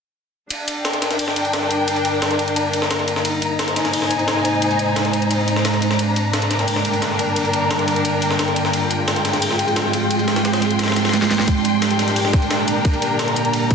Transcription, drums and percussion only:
0.51 closed hi-hat, ride
0.68 closed hi-hat, ride
0.85 snare, closed hi-hat, ride
0.93 closed hi-hat, ride
1.02 snare, closed hi-hat, ride
1.11 snare, closed hi-hat
1.19 closed hi-hat, open hi-hat
1.28 snare
1.36 closed hi-hat, ride
1.45 ride
1.53 snare, closed hi-hat, ride
1.71 closed hi-hat, ride
1.88 closed hi-hat, ride
1.96 ride
2.05 closed hi-hat, ride
2.22 snare, closed hi-hat, ride
2.31 closed hi-hat
2.39 closed hi-hat, ride
2.48 closed hi-hat
2.56 closed hi-hat, ride
2.73 closed hi-hat, ride
2.82 snare
2.91 snare, closed hi-hat, ride
2.99 ride
3.08 closed hi-hat, ride
3.16 snare
3.25 closed hi-hat, ride
3.42 closed hi-hat, ride
3.59 snare, closed hi-hat, ride
3.68 closed hi-hat, ride
3.76 snare, closed hi-hat, ride
3.85 snare, closed hi-hat
3.93 closed hi-hat, open hi-hat
4.02 snare
4.11 closed hi-hat, ride
4.19 ride
4.28 snare, closed hi-hat, ride
4.45 closed hi-hat, ride
4.62 closed hi-hat, ride
4.71 ride
4.79 closed hi-hat, ride
4.96 snare, closed hi-hat, ride
5.05 closed hi-hat
5.13 closed hi-hat, ride
5.22 closed hi-hat
5.31 closed hi-hat, ride
5.48 closed hi-hat, ride
5.56 snare
5.65 snare, closed hi-hat, ride
5.74 ride
5.82 closed hi-hat, ride
5.91 snare
5.99 closed hi-hat, ride
6.16 closed hi-hat, ride
6.33 snare, closed hi-hat, ride
6.42 closed hi-hat, ride
6.51 snare, closed hi-hat, ride
6.59 snare, closed hi-hat
6.68 closed hi-hat, open hi-hat
6.76 snare
6.85 closed hi-hat, ride
6.93 ride
7.02 snare, closed hi-hat, ride
7.19 closed hi-hat, ride
7.36 closed hi-hat, ride
7.45 ride
7.53 closed hi-hat, ride
7.71 snare, closed hi-hat, ride
7.79 closed hi-hat
7.88 closed hi-hat, ride
7.96 closed hi-hat
8.05 closed hi-hat, ride
8.22 closed hi-hat, ride
8.31 snare
8.39 snare, closed hi-hat, ride
8.48 ride
8.56 closed hi-hat, ride
8.65 snare
8.73 closed hi-hat, ride
8.91 closed hi-hat, ride
9.08 snare, closed hi-hat, ride
9.16 closed hi-hat, ride
9.25 snare, closed hi-hat, ride
9.33 snare, closed hi-hat
9.42 closed hi-hat, open hi-hat
9.51 snare
9.59 closed hi-hat, ride
9.68 ride
9.76 snare, closed hi-hat, ride
9.93 closed hi-hat, ride
10.11 closed hi-hat, ride
10.19 ride
10.28 snare, closed hi-hat, ride
10.36 snare, closed hi-hat, ride
10.45 snare, closed hi-hat, ride
10.53 snare, closed hi-hat, ride
10.62 snare, closed hi-hat, ride
10.71 closed hi-hat
10.79 snare, closed hi-hat, ride
10.83 snare, ride
10.88 snare, ride
10.92 snare, ride
10.96 snare, closed hi-hat, ride
11.05 snare, ride
11.09 snare, ride
11.13 snare, closed hi-hat, ride
11.22 snare, ride
11.31 snare, closed hi-hat
11.39 snare, ride
11.48 kick, closed hi-hat, ride
11.65 closed hi-hat, ride
11.82 snare, closed hi-hat, ride
11.91 closed hi-hat, ride
11.99 snare, closed hi-hat, ride
12.08 snare, closed hi-hat
12.16 closed hi-hat, open hi-hat
12.25 snare
12.33 kick, closed hi-hat, ride
12.42 ride
12.51 snare, closed hi-hat, ride
12.68 closed hi-hat, ride
12.85 kick, closed hi-hat, ride
12.93 ride
13.02 closed hi-hat, ride
13.19 snare, closed hi-hat, ride
13.28 closed hi-hat
13.36 closed hi-hat, ride
13.45 closed hi-hat
13.53 closed hi-hat, ride
13.71 kick, closed hi-hat, ride

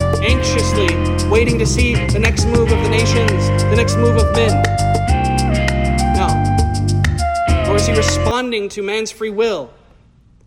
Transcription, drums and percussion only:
0.13 high bongo, cabasa
0.28 kick, cabasa
0.45 cabasa
0.58 cabasa
0.75 high bongo, cabasa
0.88 finger snap, cabasa
1.05 cabasa
1.19 cabasa
1.33 kick, high bongo, cabasa
1.48 high tom, cabasa
1.65 high tom, cabasa
1.78 kick, high bongo, cabasa
1.95 mid tom, cabasa
2.09 mid tom, cabasa
2.24 finger snap, kick, cabasa
2.38 kick, mid tom, cabasa
2.55 mid tom, cabasa
2.68 kick, cabasa
2.85 cabasa
2.99 cabasa
3.15 cabasa
3.28 finger snap, cabasa
3.45 cabasa
3.59 cabasa
3.74 kick, cabasa
3.89 cabasa
4.05 cabasa
4.18 kick, cabasa
4.34 cabasa
4.48 cabasa
4.64 finger snap, high bongo, cabasa
4.78 cabasa
4.94 high bongo, cabasa
5.08 kick, cabasa
5.24 cabasa
5.38 cabasa
5.54 cabasa
5.68 finger snap, cabasa
5.85 cabasa
5.98 cabasa
6.14 kick, high bongo, cabasa
6.28 cabasa
6.45 cabasa
6.58 kick, high bongo, cabasa
6.74 cabasa
6.88 cabasa
7.04 finger snap, kick, cabasa
7.18 kick, cabasa
7.35 cabasa
7.48 kick, cabasa
7.65 cabasa
7.78 cabasa
7.95 cabasa
8.08 finger snap, cabasa
8.25 cabasa

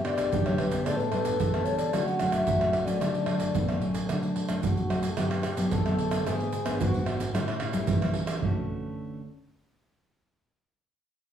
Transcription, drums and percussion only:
0.05 pandeiro, tamborim
0.18 pandeiro, tamborim, shaker, surdo
0.32 pandeiro, shaker, surdo
0.46 pandeiro, tamborim, shaker
0.58 pandeiro, tamborim
0.71 pandeiro, shaker, surdo
0.86 pandeiro, tamborim, shaker, surdo
1.00 pandeiro, shaker
1.12 pandeiro, tamborim
1.25 pandeiro, shaker, surdo
1.40 pandeiro, shaker, surdo
1.54 pandeiro, tamborim, shaker
1.65 pandeiro, shaker
1.78 pandeiro, shaker, surdo
1.93 pandeiro, tamborim, shaker, surdo
2.08 pandeiro, shaker
2.19 pandeiro, tamborim, shaker, surdo
2.32 pandeiro, tamborim, shaker, surdo
2.47 pandeiro, shaker, surdo
2.61 pandeiro, tamborim, shaker
2.73 pandeiro, tamborim
2.88 pandeiro, shaker, surdo
3.01 pandeiro, tamborim, shaker, surdo
3.14 pandeiro, shaker
3.26 pandeiro, tamborim
3.40 pandeiro, shaker, surdo
3.55 pandeiro, shaker, surdo
3.69 pandeiro, tamborim, shaker
3.81 pandeiro
3.94 pandeiro, shaker, surdo
4.09 pandeiro, tamborim, shaker, surdo
4.23 pandeiro, shaker
4.36 pandeiro
4.49 pandeiro, tamborim, shaker, surdo
4.63 pandeiro, shaker, surdo
4.77 pandeiro, shaker
4.90 pandeiro, tamborim
5.03 pandeiro, shaker, surdo
5.17 pandeiro, tamborim, shaker, surdo
5.31 pandeiro, tamborim, shaker
5.43 pandeiro, tamborim, shaker
5.57 pandeiro, shaker, surdo
5.71 pandeiro, shaker, surdo
5.86 pandeiro, tamborim, shaker
5.98 pandeiro
6.11 pandeiro, tamborim, shaker, surdo
6.26 pandeiro, tamborim, shaker, surdo
6.40 pandeiro, shaker
6.53 pandeiro, shaker
6.66 pandeiro, tamborim, shaker, surdo
6.81 pandeiro, shaker, surdo
6.94 pandeiro, shaker
7.06 pandeiro, tamborim
7.20 pandeiro, shaker, surdo
7.35 pandeiro, tamborim, shaker, surdo
7.48 pandeiro, tamborim, shaker
7.60 pandeiro, tamborim
7.73 pandeiro, shaker, surdo
7.87 pandeiro, shaker, surdo
8.02 pandeiro, tamborim, shaker
8.14 pandeiro
8.27 pandeiro, tamborim, shaker, surdo
8.42 surdo

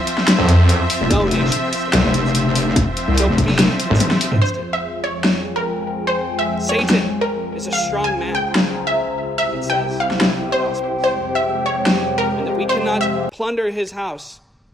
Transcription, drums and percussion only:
0.07 closed hi-hat
0.18 snare
0.28 snare, closed hi-hat
0.49 closed hi-hat
0.69 closed hi-hat
0.90 open hi-hat
1.11 kick, closed hi-hat
1.31 closed hi-hat
1.52 closed hi-hat
1.73 closed hi-hat
1.93 snare, closed hi-hat
2.14 closed hi-hat
2.35 closed hi-hat
2.55 open hi-hat
2.76 kick, closed hi-hat
2.97 closed hi-hat
3.18 closed hi-hat
3.38 kick, closed hi-hat
3.49 snare
3.59 snare, closed hi-hat
3.80 closed hi-hat
4.00 closed hi-hat, high tom
4.11 snare
4.21 open hi-hat
4.32 mid tom
5.24 snare
6.80 snare
6.90 snare
8.55 snare
10.11 snare
10.21 snare
11.86 snare

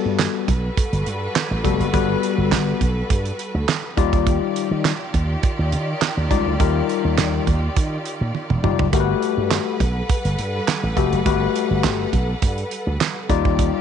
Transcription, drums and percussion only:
0.19 snare, clap, closed hi-hat
0.48 kick, closed hi-hat
0.77 kick, closed hi-hat
0.93 closed hi-hat
1.06 closed hi-hat
1.35 snare, clap, closed hi-hat
1.65 kick, closed hi-hat
1.81 closed hi-hat
1.94 kick, closed hi-hat
2.23 closed hi-hat
2.52 snare, clap, closed hi-hat
2.81 kick, closed hi-hat
3.10 kick, closed hi-hat
3.26 closed hi-hat
3.39 closed hi-hat
3.68 snare, clap, closed hi-hat
3.98 kick, closed hi-hat
4.13 kick, closed hi-hat
4.27 kick, closed hi-hat
4.56 closed hi-hat
4.85 snare, clap, closed hi-hat
5.14 kick, closed hi-hat
5.43 kick, closed hi-hat
5.72 closed hi-hat
6.01 snare, clap, closed hi-hat
6.31 kick, closed hi-hat
6.60 kick, closed hi-hat
6.89 closed hi-hat
7.18 snare, clap, closed hi-hat
7.47 kick, closed hi-hat
7.76 kick, closed hi-hat
8.05 closed hi-hat
8.35 high tom
8.50 mid tom
8.64 mid tom
8.79 floor tom
8.93 kick, closed hi-hat
9.22 closed hi-hat
9.51 snare, clap, closed hi-hat
9.80 kick, closed hi-hat
10.09 kick, closed hi-hat
10.25 closed hi-hat
10.39 closed hi-hat
10.67 snare, clap, closed hi-hat
10.97 kick, closed hi-hat
11.13 closed hi-hat
11.26 kick, closed hi-hat
11.56 closed hi-hat
11.84 snare, clap, closed hi-hat
12.13 kick, closed hi-hat
12.42 kick, closed hi-hat
12.58 closed hi-hat
12.71 closed hi-hat
13.00 snare, clap, closed hi-hat
13.30 kick, closed hi-hat
13.45 kick
13.59 kick, closed hi-hat

